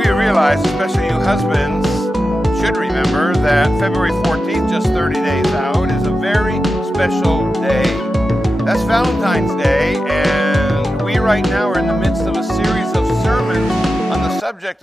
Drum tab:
HH |x-x-x-x-x-x-x-x-|x-x-x-x-x-x-x-x-|x-x-x-x-x-x-x-x-|x-x-x-x-x-x-x-x-|
SD |----o-------o---|----o-------o---|----o-------o---|----o-------o---|
T2 |-------o-o------|-------o-o------|-------o--------|-------o-o------|
BD |o-----o---o-----|o-----o-o-------|o-----o---o-----|o-----o-o-------|

HH |x-x-x-x-x-x-x-x-|x-x-x-x-x-x-x-x-|
SD |----o-------o---|----o-------o---|
T2 |-------o-o------|-------o-o------|
BD |o-----o---o-----|o-----o-o-------|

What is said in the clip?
you realize, especially you husbands, should remember that February 14th, just 30 days out, is a very special day. That's Valentine's Day, and we right now are in the midst of a series of sermons on the subject